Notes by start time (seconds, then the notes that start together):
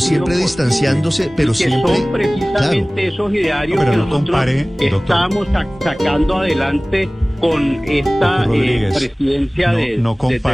Already playing: C3 E3 A3 C4 G4
0.33 E3 C4
0.70 G4
0.86 G2 E4
1.20 E4
1.36 E3
1.62 F#4
1.71 G4
1.87 C3 E3 A#3 C#4 A#4
2.23 G#4
2.38 E3 G4
2.89 G2
3.42 C#3 E4
3.74 E3 G4
3.92 F3 A3 E4 A4
4.43 A3
4.79 B4
4.95 C3
5.31 C5
5.46 G3
5.81 F3 C5
5.99 E2 E3 G3 D4 A#4
6.33 G3
6.49 F2 A#4
6.84 G2
7.03 A2
7.37 G3
7.51 A#2 E4
7.87 C#3 F4
8.03 D3 G4
8.39 C4
8.56 A3
8.91 G4